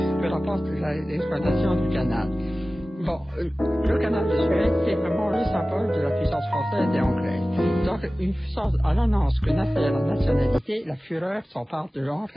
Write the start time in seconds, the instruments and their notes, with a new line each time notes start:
Already playing: upright bass D#2, grand piano F#3 A3 C#4 D#4 F#4 A4
1.19 grand piano B4
1.39 grand piano E3 F#3
1.45 upright bass G#1, grand piano C4 D#4 F#4 C5
1.51 grand piano D#4
2.78 muted upright bass stroke
3.07 upright bass C#2
3.59 grand piano G#3 B3 D#4 E4
3.86 upright bass D#2
3.92 grand piano G#4
4.13 grand piano A4
4.30 grand piano B4
4.38 grand piano G#3 B3 D#4 E4
4.51 grand piano C#5
4.64 upright bass E2
4.73 grand piano B4
4.92 grand piano C#5
5.10 grand piano D#5
5.33 grand piano F#5
5.45 upright bass F#2
5.53 grand piano E5
5.73 grand piano G#4
5.89 grand piano B4
6.10 grand piano D#5
6.25 upright bass G#2
6.32 grand piano F5
6.53 grand piano A#5
6.78 grand piano F#3 A#3 B3 D#4
7.04 upright bass F#2
7.57 grand piano F3 G#3 B3 F4
7.82 upright bass C#2
8.64 upright bass B1
9.42 upright bass A1
9.49 grand piano D#4 D#5
9.76 grand piano C#4 F#4 A4 C#5
10.21 upright bass F#1
10.28 grand piano B3 B4
10.54 grand piano C#4 F#4 A4 C#5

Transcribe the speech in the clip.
que rapporte l'exploitation du canal. Bon, euh, le canal de Suez, c'est vraiment le symbole de la puissance française et anglaise. Mm. Donc, une puissance à l'annonce que Nasser a la nationalité, la fureur s'empare de l'ordre